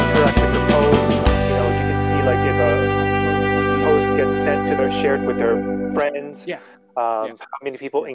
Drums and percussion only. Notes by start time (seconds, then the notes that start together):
0.15 snare, clap
0.26 snare
0.37 kick, snare
0.53 snare
0.69 snare, clap
0.81 snare
0.92 snare
1.09 snare
1.26 kick, clap, crash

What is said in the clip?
interact with your post yeah. you know you can see like if a post gets sent to their shared with their friends yeah, um, yeah. how many people yeah.